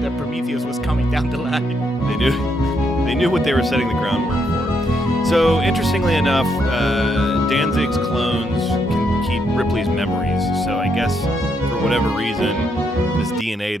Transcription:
Already playing: B2
0.04 F#3 D#4 B4
0.24 B2 B3 F#4
0.43 F#3 D#4 B4
0.64 B3 F#4
0.82 B1 B2 F#3 D#4 B4
1.02 B3 F#4
1.22 F#3 D#4 B4
1.42 B2 B3 F#4
1.61 F#3 D#4 B4
1.81 B3 F#4 F#5
1.99 C#2 C#3 E3 G#3 C#4 E4 C#5 C#6
2.19 C#2 C#3 G#3 E4 C#5
2.38 C#2 C#3 G#3 E4 C#5 B5
2.58 C#2 C#3 G#3 E4 C#5 A#5
2.77 C#2 C#3 G#3 E4 C#5 G#5
2.96 C#2 C#3 G#3 E4 C#5
3.14 D#2 F#3 B3 F#4 B4 D#5
3.34 D#2 B3 F#4 B4
3.52 D#2 B3 F#4 B4 F#5
3.72 D#2 B3 F#4 B4 B5
3.91 D#2 B3 F#4 B4
4.10 D#2 B3 F#4 B4 A#5
4.29 E1 E2 G#3 B3 G#4 E5 E6
4.48 E1 E2 B3 G#4 E5
4.68 E1 E2 B3 G#4 E5 D#6
4.87 E1 E2 B3 G#4 E5 C#6
5.06 E1 E2 B3 G#4 E5 B5
5.25 E1 E2 B3 G#4 E5
5.44 F#1 F#2 F#3 A#3 C#4 F#4 C#5 F#5
5.64 F#1 F#2 A#3 F#4 C#5
5.82 F#1 F#2 A#3 F#4 C#5 A#5
6.01 F#1 F#2 A#3 F#4 C#5 A#5
6.21 F#1 F#2 A#3 F#4 C#5
6.39 F#1 F#2 A#3 F#4 C#5
6.58 C#2 G#3 C#4 E4 C#5 F#6
6.78 C#2 G#3 E4 C#5
6.95 C#2 G#3 E4 C#5
7.15 C#2 G#3 E4 C#5 E6
7.34 C#2 G#3 E4 C#5
7.53 C#2 G#3 E4 C#5
7.72 D#2 F#3 B3 F#4 B4 D#6
7.91 D#2 F#3 F#4 B4
8.09 D#2 F#3 F#4 B4
8.29 D#2 F#3 F#4 B4
8.48 D#2 F#3 F#4 B4
8.69 D#2 F#3 F#4 B4 F#5
8.87 E1 E2 G#3 E4 B4 B5
9.07 E1 E2 G#3 E4 B4
9.26 E1 E2 G#3 E4 B4 A#5
9.46 E1 E2 G#3 E4 B4 G#5
9.66 E1 E2 G#3 E4 B4
9.76 E5
9.85 E1 E2 G#3 E4 B4 G#5
10.04 F#1 F#2 F#3 A#3 C#4 A#4 F#5
10.24 F#1 F#2 F#3 C#4 A#4
10.43 F#1 F#2 F#3 C#4 A#4
10.63 F#1 F#2 C#4 A#4
10.83 F#1 F#2 A#3 C#4 A#4
11.03 F#1 F#2 G#3 C#4 F#4 A#4
11.21 C#2 E3 C#4 C#5
11.41 C#2 E3
11.60 C#2 C#3 B4
11.80 C#2 E3 A#4
11.99 C#2 E3 G#4
12.37 D#2 F#3 B3 D#4
12.57 D#2 F#3
12.75 D#2 D#3 F#4
12.94 D#2 F#3 B4
13.14 D#2 F#3
13.33 A#4

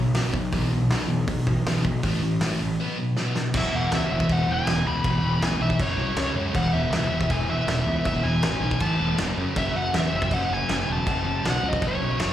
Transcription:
Already playing: B1 B2 F#3
0.14 B1 B2 F#3 B3, snare, open hi-hat
0.33 B1 B2 F#3, kick
0.53 B1 E2 B2 E3, kick, open hi-hat
0.71 B1 E2 B2
0.90 B1 E2 B2 E3, snare, open hi-hat
1.08 B1 E2 B2
1.27 B1 E2 B2, kick, open hi-hat
1.47 B1 E2 B2, kick
1.66 B1 E2 B2 E3, snare, open hi-hat
1.85 B1 E2 B2, kick
2.03 A1 A2 E3 A3, kick, open hi-hat
2.23 A1 A2 E3
2.41 A1 A2 E3 A3, snare, open hi-hat
2.60 A1 A2 E3
2.80 B2 F#3 B3
2.98 B2 F#3
3.17 B2 F#3 B3, snare
3.35 B2 F#3, snare
3.54 E1 E2 B2 E3 E5, kick, crash
3.72 E1 E2 B2 E3 F#5
3.92 C#2 E2 B2 E3 E5, snare, crash
4.11 E1 E2 B2 E3 E5
4.20 kick
4.29 E1 E2 B2 E3 F#5, kick, crash
4.47 E1 E2 B2 E3
4.52 G#5
4.66 E1 E2 B2 E3, snare, crash
4.86 C#2 E2 B2 E3 B5
5.04 E1 E2 B2 E3, kick, crash
5.22 E1 E2 B2 E3
5.41 A1 E2 B2 E3 G#5, snare, crash
5.60 B1 E2 B2 E3 E5
5.70 kick
5.79 F#1 F#2 C#3 F#3 C#5, kick, crash
5.97 C2 F#2 C#3 F#3
6.16 C#2 C#3 G#3 C#4, snare, crash
6.35 F#2 C#3 G#3 C#4
6.54 E1 E2 B2 E3 F#5, kick, crash
6.73 E1 E2 B2 E3 E5
6.91 C#2 E2 B2 E3, snare, crash
7.10 E1 E2 B2 E3
7.21 kick
7.30 E1 E2 B2 E3 G#5, kick, crash
7.47 E1 E2 B2 E3 E5
7.67 E1 E2 B2 E3, snare, crash
7.86 C#2 E2 B2 E3
8.05 E1 E2 B2 E3 E5, kick, crash
8.23 E1 E2 B2 E3 G#5
8.42 A1 E2 B2 E3 G#5, snare, crash
8.61 B1 E2 B2 E3
8.71 kick
8.80 A1 A2 E3 A3 A5, kick, crash
8.98 E1 A2 E3 A3
9.18 F#1 F#2 C#3 F#3, snare, crash
9.36 F#2 C#3 F#3
9.56 F#1 F#2 C#3 F#3 E5, kick, crash
9.74 F#1 F#2 C#3 F#3 F#5
9.94 E2 F#2 C#3 F#3 E5, snare, crash
10.12 F#1 F#2 C#3 F#3 E5
10.22 kick
10.31 F#1 F#2 C#3 F#3 F#5, kick, crash
10.50 F#1 F#2 C#3 F#3 G#5
10.69 F#1 F#2 C#3 F#3, snare, crash
10.87 E1 F#2 C#3 F#3
10.93 A5
11.06 F#1 F#2 C#3 F#3, kick, crash
11.25 F#1 F#2 C#3 F#3
11.44 B1 F#2 C#3 F#3, snare, crash
11.49 F#5
11.63 C#2 F#2 C#3 F#3
11.69 D#5
11.73 kick
11.82 F#1 F#2 C#3 F#3, kick, crash
11.87 C#5
12.00 B1 F#2 C#3 F#3
12.19 F#1 F#2 C#3 F#3, snare, crash

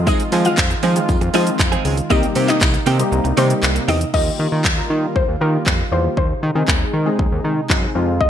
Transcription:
Already playing: F2 D#3 F3 G#3 C4 D#4 F4
0.07 G#3 C4 D#4 G#4 D#5, kick, tambourine, shaker
0.20 closed hi-hat, shaker
0.32 F3 G#3 C4 D#4 G#4, open hi-hat, tambourine, shaker
0.45 G#3 C4 D#4 F4 G#4 F5, closed hi-hat, shaker
0.57 F2, kick, clap, tambourine, shaker
0.70 muted clean electric guitar stroke, closed hi-hat, shaker
0.83 F3 G#3 C4 D#4 G#4, open hi-hat, tambourine, shaker
0.96 F3 G#3 C4 D#4 F4, muted clean electric guitar stroke, closed hi-hat, shaker
1.09 F2, muted clean electric guitar stroke, kick, tambourine, shaker
1.21 F2, muted clean electric guitar stroke, closed hi-hat, shaker
1.34 F3 G#3 C4 D#4 F4 G#4 D#5, open hi-hat, tambourine, shaker
1.47 muted clean electric guitar stroke, closed hi-hat, shaker
1.59 F2, muted clean electric guitar stroke, kick, clap, tambourine, shaker
1.72 G#3 C4 D#4 G#4, closed hi-hat, shaker
1.85 C#2 G#3 C4 D#4 G#4, open hi-hat, shaker
1.97 muted clean electric guitar stroke, closed hi-hat, shaker
2.10 C2 C3 D#3 G3 A#3 C4 D#4 G4 D#5, kick, tambourine, shaker
2.23 closed hi-hat, shaker
2.35 C3 D#3 A#3 C4 G4, open hi-hat, tambourine, shaker
2.48 D#3 A#3 C4 D#4 G4 D#5, clap, closed hi-hat, shaker
2.61 C2, kick, clap, tambourine, shaker
2.74 muted clean electric guitar stroke, closed hi-hat, shaker
2.86 C3 D#3 A#3 C4 G4, open hi-hat, tambourine, shaker
2.99 G3 A#3 C4 D#4 G4, muted clean electric guitar stroke, closed hi-hat, shaker
3.12 C2, muted clean electric guitar stroke, shaker
3.24 C2, muted clean electric guitar stroke, closed hi-hat, shaker
3.37 C3 D#3 G3 A#3 C4 D#4 G4 C5, open hi-hat, tambourine, shaker
3.50 muted clean electric guitar stroke, closed hi-hat, shaker
3.63 C2, clap, tambourine, shaker
3.75 muted clean electric guitar stroke, closed hi-hat, shaker
3.88 E2 D#3 A#3 C4 D#4 G4 D#5, open hi-hat, tambourine, shaker
4.01 muted clean electric guitar stroke, closed hi-hat, shaker
4.14 D#2 D#3 G3 A#3 D#4 F4 G4 D#5, kick, crash
4.39 D#3
4.52 D#3
4.65 D#2, kick, clap
4.77 A#3 D#4 F4 A#4
4.90 D#3
5.16 D#2 C5, kick
5.28 D#2
5.41 D#3 A#3 D#4 F4 G4 A#4
5.66 F2, kick, clap
5.91 E2 A#3 D#4 F4 G4 C5
6.17 D#2 C3 G#3 D#4 C5, kick
6.43 D#3
6.55 D#3 G#3 C4 D#4 G#4
6.68 D#2, kick, clap
6.93 D#3
7.06 G#3 C4 D#4 G#4
7.19 D#2, kick
7.32 D#2
7.44 D#3
7.70 F#2 G#3 C4 D#4 G#4, kick, clap
7.95 F2 D#3 G#3 C4 D#4 F4
8.21 D#5, kick

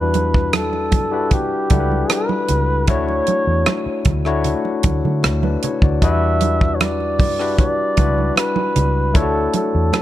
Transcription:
Already playing: E2 G3 D4 E4 F#4 B4
0.14 closed hi-hat, high conga
0.34 kick
0.53 A4, cross-stick, closed hi-hat, muted conga, high conga
0.73 muted conga
0.92 F#2, kick, closed hi-hat, high conga, low conga
1.11 D4 E4 F#4 G4 B4
1.31 G4, kick, closed hi-hat, muted conga, low conga
1.70 C#2 G3 D4 E4 A4 F#5, kick, closed hi-hat, high conga
1.80 B4
1.91 high conga
2.10 B4, cross-stick, closed hi-hat, muted conga
2.29 high conga
2.49 C#2, closed hi-hat, low conga
2.88 D2 A3 D4 E4 F#4 C#5, kick, closed hi-hat, muted conga
3.08 muted conga
3.27 closed hi-hat, high conga
3.47 E2
3.66 cross-stick, closed hi-hat, muted conga, high conga
3.86 muted fingered electric bass stroke
4.05 D2, kick, closed hi-hat, high conga, low conga
4.25 A3 D4 E4 F#4 C#5, cross-stick
4.44 closed hi-hat, low conga
4.65 muted conga
4.83 D2, kick, closed hi-hat, high conga
5.05 D3, high conga
5.23 D2, cross-stick, closed hi-hat, muted conga
5.43 D4 B4, high conga
5.63 E4 C#5, closed hi-hat, low conga
5.82 D2 F#4 D5, kick
6.02 E2 G3 D4 E4 F#4 B4 E5, kick, closed hi-hat, muted conga
6.41 closed hi-hat, high conga
6.61 kick
6.75 C#5
6.81 D5, cross-stick, closed hi-hat, muted conga, high conga
7.00 muted conga
7.19 F#2, kick, open hi-hat, high conga, low conga
7.39 D4 E4 F#4 G4 B4, cross-stick
7.58 D5, kick, closed hi-hat, low conga
7.97 C#2 G3 D4 E4 F#4 B4, kick, closed hi-hat, high conga
8.18 high conga
8.36 B4, cross-stick, closed hi-hat, muted conga
8.56 muted conga, high conga
8.76 C#2, closed hi-hat, low conga
9.14 D2 A3 D4 E4 F4 A4 C#5, kick, closed hi-hat, muted conga
9.22 F#4
9.54 A4, closed hi-hat, high conga
9.75 E2
9.93 cross-stick, closed hi-hat, muted conga, high conga

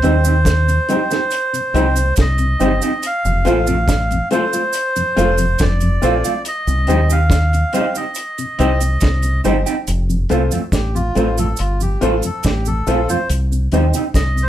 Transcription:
Already playing: C5
0.02 D#2 G3 C4 D#4 G4 C5, closed hi-hat, cabasa
0.25 C3 C4 D#4 G4, cabasa
0.45 kick, snare, closed hi-hat, cabasa
0.68 C3, closed hi-hat, cabasa
0.88 G3 C4 D#4 G4 C5, closed hi-hat, cabasa
1.10 C4 D#4 G4, snare, cabasa
1.31 closed hi-hat, cabasa
1.53 C3, closed hi-hat, cabasa
1.74 C2 G3 C4 D#4 G4 C5, closed hi-hat, cabasa
1.96 C3, closed hi-hat, cabasa
2.16 C2, kick, snare, closed hi-hat, cabasa
2.21 D#5
2.38 C3, closed hi-hat, cabasa
2.59 G1 G3 C4 D#4 G4 C5, closed hi-hat, cabasa
2.82 C4 D#4 G4, closed hi-hat, cabasa
3.03 F5, closed hi-hat, cabasa
3.25 F1 F2 C3, cabasa
3.45 A1 A3 C4 F4 A4 C5 F5, closed hi-hat, cabasa
3.67 F2 C3 A3 C4 F4, cabasa
3.88 kick, snare, closed hi-hat, cabasa
4.11 F2 C3, closed hi-hat, cabasa
4.31 A3 C4 F4 A4 C5, closed hi-hat, cabasa
4.53 A3 C4 F4, cabasa
4.73 closed hi-hat, cabasa
4.96 F2 C3, closed hi-hat, cabasa
5.16 F1 A3 C4 F4 A4 C5, closed hi-hat, cabasa
5.38 F2 C3, closed hi-hat, cabasa
5.59 F1 D5, kick, snare, closed hi-hat, cabasa
5.80 F2 C3, closed hi-hat, cabasa
6.02 A#1 A3 C4 F4 A4 C5, closed hi-hat, cabasa
6.24 A3 C4 F4, closed hi-hat, cabasa
6.45 D#5, closed hi-hat, cabasa
6.67 C2 C3, cabasa
6.87 D#2 G3 C4 D#4 G4 C5, closed hi-hat, cabasa
7.10 C3 C4 D#4 G4 F5, cabasa
7.30 kick, snare, closed hi-hat, cabasa
7.53 C3, closed hi-hat, cabasa
7.73 G3 C4 D#4 G4 C5 F5, closed hi-hat, cabasa
7.95 C4 D#4 G4 D#5, cabasa
8.15 closed hi-hat, cabasa
8.38 C3, closed hi-hat, cabasa
8.59 C2 G3 C4 D#4 G4 C5, closed hi-hat, cabasa
8.81 C3, closed hi-hat, cabasa
9.01 C2, kick, snare, closed hi-hat, cabasa
9.22 C3, closed hi-hat, cabasa
9.44 G1 G3 C4 D#4 G4 C5, closed hi-hat, cabasa
9.66 C4 D#4 G4, closed hi-hat, cabasa
9.87 F1, closed hi-hat, cabasa
10.09 F2 C3, cabasa
10.29 C2 A3 C4 F4 A4 C5, closed hi-hat, cabasa
10.51 F2 C3 A3 C4 F4, closed hi-hat, cabasa
10.72 A1 G4, kick, snare, closed hi-hat, cabasa
10.95 F2 C3 F4, cabasa
11.15 A1 A3 C4 F4 A4 C5, closed hi-hat, cabasa
11.38 F2 C3 A3 C4 F4 A4, closed hi-hat, cabasa
11.57 G1 F4, closed hi-hat, cabasa
11.80 F2 C3 G4, cabasa
12.01 A1 A3 C4 F4 A4 C5, closed hi-hat, cabasa
12.23 F2 C3 A4, closed hi-hat, cabasa
12.43 A1 G4, kick, snare, closed hi-hat, cabasa
12.65 F2 C3 A4, cabasa
12.87 A#1 A3 C4 F4 A4 C5, closed hi-hat, cabasa
13.09 F2 C3 A3 C4 F4 C5, closed hi-hat, cabasa
13.30 C2, closed hi-hat, cabasa
13.52 C3, cabasa
13.72 D#2 G3 C4 D#4 G4 C5, closed hi-hat, cabasa
13.94 C3 C4 D#4 G4, closed hi-hat, cabasa
14.14 C2 D#5, kick, snare, closed hi-hat, cabasa
14.36 C3, cabasa
14.43 C5

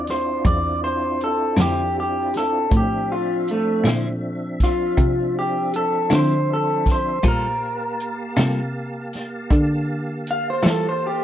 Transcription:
Already playing: D#2 C4 D4 E4 F4
0.07 C5, snare, closed hi-hat
0.45 E2 D5, kick, closed hi-hat
0.84 C5
1.21 A4, closed hi-hat
1.57 F2 D3 F3 C4 E4, snare, closed hi-hat
1.61 G4
2.00 G4
2.34 A4, snare, closed hi-hat
2.69 A2 F3 C4 D4 E5, kick, closed hi-hat
2.77 G4
3.12 F4
3.48 A3, closed hi-hat
3.84 A#2 D3 F3 C4 E4, snare, closed hi-hat
4.60 F4, kick, snare, closed hi-hat
4.97 C3, kick, closed hi-hat
5.39 G4
5.73 A4, closed hi-hat
6.10 D3 F3 C4 E4, snare, closed hi-hat
6.15 C5
6.53 A4
6.86 kick, snare, closed hi-hat
6.92 C5
7.23 A#2 G3 A#3 F4 G4 A4 F5 A5, kick, closed hi-hat
7.28 A#4
8.00 closed hi-hat
8.37 C3 G3 A#3 F4 A4, snare, closed hi-hat
9.13 snare, closed hi-hat
9.50 D3, kick, closed hi-hat
10.27 F5, closed hi-hat
10.50 C5
10.63 E3 G3 A#3 F4 A4, snare, closed hi-hat
10.70 A4
10.89 C5
11.07 G4

